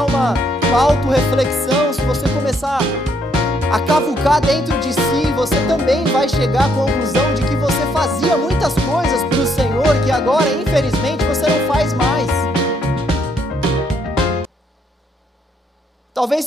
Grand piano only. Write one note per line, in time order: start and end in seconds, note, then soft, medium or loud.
0.08 0.27 C#4 medium
0.08 0.27 F4 medium
0.08 0.27 A#4 medium
0.35 0.54 C#4 medium
0.35 0.55 F4 medium
0.35 0.54 A#4 loud
0.63 0.82 C#4 loud
0.63 0.82 F4 loud
0.63 0.82 A#4 loud
0.89 1.08 C#4 medium
0.89 1.09 F4 medium
0.89 1.09 A#4 medium
1.17 1.36 C4 loud
1.17 1.36 D#4 loud
1.17 1.36 G#4 loud
1.44 1.63 C4 medium
1.44 1.63 D#4 medium
1.44 1.63 G#4 medium
1.71 1.90 C4 medium
1.71 1.91 D#4 medium
1.71 1.91 G#4 medium
1.98 2.18 C4 medium
1.98 2.18 D#4 medium
1.98 2.18 G#4 medium
2.26 2.45 C4 medium
2.26 2.45 D#4 medium
2.26 2.45 G#4 medium
2.81 2.94 A#3 medium
2.81 2.93 G4 medium
2.94 3.08 C4 medium
2.94 3.07 G#4 medium
3.08 3.21 A#4 medium
3.21 3.47 D#4 soft
3.21 3.47 C5 medium
3.34 3.53 C#4 loud
3.34 3.54 F4 medium
3.34 3.54 A#4 loud
3.62 3.81 C#4 medium
3.62 3.81 F4 medium
3.62 3.81 A#4 medium
3.88 4.08 C#4 medium
3.88 4.08 F4 medium
3.88 4.08 C5 medium
4.16 4.35 C#4 medium
4.16 4.35 F4 medium
4.16 4.35 G4 medium
4.43 4.62 C#4 medium
4.43 4.63 F4 medium
4.43 4.63 C#5 medium
4.70 4.89 C#4 medium
4.70 4.90 F4 medium
4.70 4.90 C5 loud
4.97 5.16 C#4 medium
4.97 5.17 F4 medium
4.97 5.17 A#4 loud
5.24 5.43 C#4 medium
5.24 5.44 F4 medium
5.24 5.44 A#4 medium
5.52 5.71 C4 loud
5.52 5.71 D#4 medium
5.52 5.71 G#4 loud
5.79 5.98 C4 medium
5.79 5.98 D#4 medium
5.79 5.98 F4 medium
6.07 6.25 C4 medium
6.07 6.26 D#4 medium
6.07 6.26 G#4 medium
6.33 6.52 C4 medium
6.33 6.52 D#4 medium
6.33 6.52 G#4 medium
6.60 6.79 C4 medium
6.60 6.79 D#4 medium
6.60 6.79 A#4 medium
6.87 7.06 C4 medium
6.87 7.06 D#4 medium
6.87 7.07 G#4 loud
7.15 7.34 C4 loud
7.15 7.34 D#4 loud
7.15 7.34 G#4 loud
7.43 7.61 C4 medium
7.43 7.61 D#4 medium
7.43 7.61 G#4 medium
7.69 7.88 C#4 loud
7.69 7.88 F4 loud
7.69 7.88 A#4 loud
7.96 8.15 C#4 medium
7.96 8.15 F4 medium
7.96 8.15 C#5 medium
8.23 8.42 C#4 medium
8.23 8.42 F4 medium
8.23 8.42 A#4 medium
8.50 8.69 C#4 medium
8.50 8.69 F4 medium
8.50 8.69 A#4 medium
8.77 8.96 C#4 medium
8.77 8.96 F4 medium
8.77 8.96 A#4 medium
9.04 9.23 C#4 medium
9.04 9.23 F4 medium
9.04 9.23 A#4 loud
9.45 9.58 C5 soft
9.45 9.58 G#5 medium
9.58 9.72 A#4 medium
9.58 9.71 G5 medium
9.71 9.83 G#4 medium
9.71 9.97 F5 medium
9.84 10.04 C4 loud
9.84 10.04 D#4 medium
9.84 10.04 G#4 loud
10.11 10.31 C4 medium
10.11 10.31 D#4 medium
10.11 10.31 F4 medium
10.38 10.58 C4 medium
10.38 10.58 D#4 medium
10.38 10.58 G#4 medium
10.66 10.85 C4 medium
10.66 10.85 D#4 medium
10.66 10.86 G#4 medium
10.93 11.12 C4 medium
10.93 11.12 D#4 medium
10.93 11.12 A#4 medium
11.19 11.39 C4 loud
11.19 11.39 D#4 medium
11.19 11.39 G#4 loud
11.47 11.66 C4 loud
11.47 11.66 D#4 loud
11.47 11.66 G#4 loud
11.74 11.93 C4 medium
11.74 11.93 D#4 medium
11.74 11.94 G#4 medium
12.00 12.20 C#4 medium
12.00 12.20 F4 medium
12.00 12.20 A#4 loud
12.28 12.47 C#4 medium
12.28 12.48 F4 medium
12.28 12.48 A#4 loud
12.54 12.74 C#4 medium
12.54 12.74 F4 medium
12.54 12.74 A#4 medium
12.81 13.01 C#4 medium
12.81 13.01 F4 medium
12.81 13.02 A#4 medium
13.08 13.28 D#4 medium
13.08 13.28 G4 medium
13.08 13.28 A#4 medium
13.36 13.50 C#4 soft
13.36 13.50 A#4 medium
13.50 13.63 D#4 soft
13.50 13.63 C5 medium
13.63 13.77 F4 medium
13.63 13.76 C#5 medium
13.63 14.14 A#5 medium
13.76 13.90 G4 medium
13.76 13.90 D#5 medium
13.91 14.04 F5 medium
14.04 14.30 G4 soft
14.04 14.30 D#5 medium
14.17 14.36 F4 loud
14.17 14.37 G#4 medium
14.17 14.37 C5 loud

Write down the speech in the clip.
uma, uma autorreflexão, se você começar a cavucar dentro de si, você também vai chegar à conclusão de que você fazia muitas coisas para o Senhor que agora, infelizmente, você não faz mais. Talvez